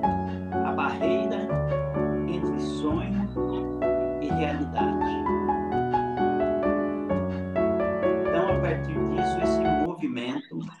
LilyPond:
\new Staff \with { instrumentName = "Grand piano" } { \time 3/4 \key fis \minor \tempo 4 = 128 << { gis''4 fis''4 e''4 | d''8 cis''8 d''2~ | d''4. r8 e''4 | fis''4 gis''8 a''8 b''8 gis''8 |
fis''8 gis''8 fis''8 e''8 d''4 | cis''4 e''8 d''8 cis''8 d''8 | cis''4. fis''8 e''8 fis''8 | } \\ { fis,4 <a cis' fis'>4 <a cis' fis'>4 | d,4 <a d' fis'>4 <a d' fis'>4 | b,,4 <b d' fis'>4 <b d' fis'>4 | e,4 <gis d' fis'>4 <gis d' fis'>4 |
b,4 <gis d' fis'>4 <gis d' fis'>4 | fis,4 <a e' fis'>4 <a e' fis'>4 | cis,4 <a e' fis'>4 <a e' fis'>4 | } >> }